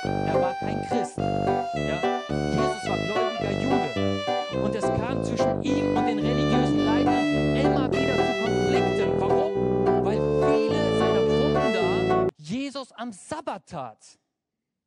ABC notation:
X:1
M:2/4
L:1/16
Q:"Swing" 1/4=107
K:C
V:1 name="Fiddle"
g6 z2 | f4 e2 d2 | ^f4 e2 d3/2 =f/2 | e4 d4 |
c6 z2 | [K:G] B4 d4 | d2 e4 z2 | e4 f2 e2 |
B6 z2 | c4 d4 | d2 e4 z2 |]
V:2 name="Soft synth lead"
z8 | z8 | z8 | z8 |
z8 | [K:G] D8- | D8 | G8- |
G4 G4 | A8- | A4 F4 |]
V:3 name="Steel-string acoustic guitar"
z2 [CDG]2 z2 [B,DG]2 | z2 [B,DG]2 z2 [B,DG]2 | z2 [A,D^F]2 z2 [A,DF]2 | z2 [B,DG]2 z2 [B,DG]2 |
z2 [CEG]2 z2 [CEG]2 | [K:G] z2 [B,DG]2 z2 [B,DG]2 | z2 [B,DG]2 z2 [B,DG]2 | z2 [B,EG]2 z2 [B,EG]2 |
z2 [B,EG]2 z2 [B,EG]2 | z2 [A,DF]2 z2 [A,DF]2 | z2 [A,DF]2 z2 [A,DF]2 |]
V:4 name="Tuba" clef=bass
G,,,4 G,,,2 z2 | G,,,4 D,,2 z2 | D,,4 _A,,,2 z2 | G,,,4 G,,2 z2 |
C,,2 B,,,2 A,,,2 G,,,2 | [K:G] G,,,4 D,,4 | G,,,4 D,,4 | E,,,4 B,,,4 |
E,,,4 B,,,4 | D,,4 A,,,4 | D,,4 A,,,4 |]